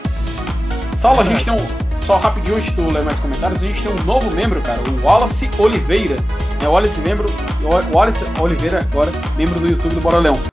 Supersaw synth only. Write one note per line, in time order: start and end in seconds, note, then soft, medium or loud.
0.05 0.14 C#5 medium
0.05 0.14 E5 loud
0.16 0.25 E4 medium
0.27 0.36 E4 medium
0.38 0.47 F#4 medium
0.38 0.47 D#5 medium
0.49 0.58 E4 medium
0.59 0.69 E4 medium
0.70 0.80 A#4 medium
0.70 0.80 F#5 loud
0.81 0.91 E4 medium
0.92 1.02 E4 medium
1.03 1.13 E4 medium
1.14 1.24 C#5 medium
1.14 1.24 A#5 loud
1.25 1.35 E4 medium
1.36 1.46 E4 medium
1.47 1.57 C#5 medium
1.47 1.57 E5 loud
1.58 1.68 E4 medium
1.69 1.79 E4 medium
1.91 2.00 D#4 medium
2.02 2.11 D#4 medium
2.13 2.22 F#4 medium
2.13 2.22 D#5 medium
2.24 2.33 D#4 medium
2.35 2.44 D#4 medium
2.46 2.55 F#4 medium
2.46 2.55 D#5 medium
2.57 2.66 D#4 medium
2.68 2.77 D#4 medium
2.79 2.88 F#4 medium
2.79 2.88 D#5 medium
2.90 2.99 D#4 medium
3.01 3.10 D#4 medium
3.12 3.21 A#4 medium
3.12 3.21 C#5 loud
3.23 3.32 D#4 medium
3.33 3.43 D#4 medium
3.44 3.54 D#4 medium
3.55 3.65 F#4 medium
3.55 3.65 D#5 loud
3.66 3.76 G#4 medium
3.77 3.87 G#4 medium
3.88 3.97 A#4 medium
3.88 3.97 C#5 medium
4.10 4.19 G#4 medium
4.21 4.30 F#4 medium
4.21 4.30 D#5 loud
4.32 4.41 G#4 medium
4.43 4.52 G#4 medium
4.54 4.63 G#4 medium
4.65 4.74 D#5 medium
4.65 4.74 G#5 medium
4.76 4.85 G#4 medium
4.86 4.96 G#4 medium
4.98 5.07 F#4 medium
4.98 5.07 D#5 loud
5.09 5.18 G#4 medium
5.20 5.29 G#4 medium
5.42 5.51 G#4 medium
5.53 5.62 G#4 medium
5.63 5.73 B4 medium
5.63 5.73 D#5 loud
5.74 5.84 G#4 medium
5.85 5.95 G#4 medium
5.96 6.05 E4 medium
5.96 6.05 C#5 loud
6.07 6.16 G#4 medium
6.18 6.27 G#4 medium
6.29 6.38 G#4 medium
6.29 6.38 B4 loud
6.40 6.49 G#4 medium
6.51 6.60 G#4 medium
6.62 6.71 C#4 medium
6.62 6.71 A#4 loud
6.73 6.82 G#4 medium
6.84 6.93 G#4 medium
6.95 7.04 G#4 medium
7.06 7.15 C#5 medium
7.06 7.15 E5 loud
7.16 7.26 E4 medium
7.27 7.37 E4 medium
7.38 7.48 F#4 medium
7.38 7.48 D#5 medium
7.49 7.59 E4 medium
7.60 7.70 E4 medium
7.71 7.81 A#4 medium
7.71 7.81 F#5 loud
7.82 7.92 E4 medium
7.93 8.03 E4 medium
8.04 8.14 E4 medium
8.15 8.24 C#5 medium
8.15 8.24 A#5 medium
8.26 8.35 E4 medium
8.37 8.46 E4 medium
8.48 8.57 C#5 medium
8.48 8.57 E5 loud
8.59 8.68 E4 medium
8.70 8.79 E4 medium
8.92 9.01 D#4 medium
9.03 9.12 D#4 medium
9.13 9.23 F#4 medium
9.13 9.23 D#5 loud
9.24 9.34 D#4 medium
9.36 9.45 D#4 medium
9.46 9.56 F#4 medium
9.46 9.56 D#5 loud
9.58 9.67 D#4 medium
9.68 9.78 D#4 medium
9.79 9.89 F#4 medium
9.79 9.89 D#5 medium
9.90 10.00 D#4 medium
10.01 10.11 D#4 medium
10.12 10.22 A#4 medium
10.12 10.22 C#5 medium
10.23 10.33 D#4 medium
10.34 10.44 D#4 medium
10.45 10.49 D#4 medium